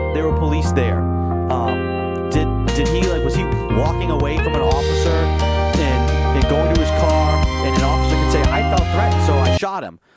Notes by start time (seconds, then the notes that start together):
Already playing: D#2 D#3 G3 A#3 F4 G4 C5
0.19 A#4
0.30 D#2 A#3
0.64 F2 F3 G#3 C4 G4
0.97 C4
1.31 F4
1.64 C4 G4
1.98 F4
2.33 G#1 C4
2.65 A#1 D#3 A#3 F4 A#4, snare
2.85 snare
3.01 F4 A#4, snare
3.34 A#3 G4, high tom
3.52 mid tom
3.69 A#1 D3 A#3 F4
3.86 mid tom
4.02 A#3
4.20 floor tom
4.36 D2 A#3 A#4, floor tom
4.54 floor tom
4.71 D#2 G3 A#3 G4 G5, kick, crash
4.88 G4
5.05 A#3 D#4, ride
5.22 G4
5.39 A#3 G4 D5, ride
5.56 G4
5.73 D2 A#3, snare, ride
5.91 G4
6.08 D#4, ride
6.25 G4
6.41 D2 A#3 D#5, kick, ride
6.58 G4
6.74 D#2 D#3 G3 G4 D#5 C6, kick, ride
6.93 G4
7.09 C4 D#4, ride
7.26 G4
7.42 C4 G4, kick, ride
7.59 G4
7.76 C2 C4, snare, ride
7.93 G4
8.10 D#4, ride
8.26 G4
8.44 D#2 C4 F5, kick, ride
8.61 G4
8.77 F2 F3 C4 G#4 G#5, kick, ride
8.94 G#4
9.11 C4 D#4, ride
9.29 G#4
9.45 C4 G#4 D#5, ride